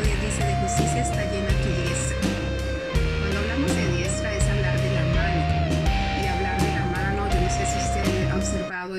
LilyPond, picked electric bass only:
\new Staff \with { instrumentName = "Picked electric bass" } { \clef bass \time 4/4 \key c \minor \tempo 4 = 82 c,,8 c,,8 d,,16 c,,16 c,,8 c,,8. c,,16 g,,16 c,,8 r16 | ees,,4 f,,16 c,,16 c,,8 c,,4 ees,,4 | c,,8 c,,8 d,,16 c,,16 c,,8 c,,8. c,,16 g,,16 c,,8 r16 | }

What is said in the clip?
10 dice, de justicia está llena tu diestra. Cuando hablamos de diestra es hablar de la mano. Y hablar de la mano, yo no sé si usted ha observado